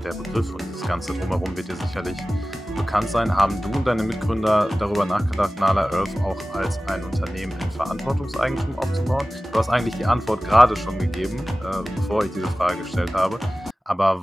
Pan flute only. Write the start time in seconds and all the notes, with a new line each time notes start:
Already playing: A4
0.11 B4
0.36 A4
1.81 F#5
2.29 E5
3.01 D5
3.25 F#5
5.44 E5
6.16 D5
7.13 B4
7.37 A4
7.85 B4
8.09 A4
9.06 D5
9.55 F#5
10.04 E5
10.52 D5
11.00 B4
11.73 A4
11.97 B4
12.21 A4
12.93 C#5
13.42 F#5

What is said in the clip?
der Begriff und dieses Ganze drumherum wird dir sicherlich bekannt sein. Haben du und deine Mitgründer darüber nachgedacht, Nala Earth auch als ein Unternehmen in Verantwortungseigentum aufzubauen? Du hast eigentlich die Antwort gerade schon gegeben, äh, bevor ich diese Frage gestellt habe. Aber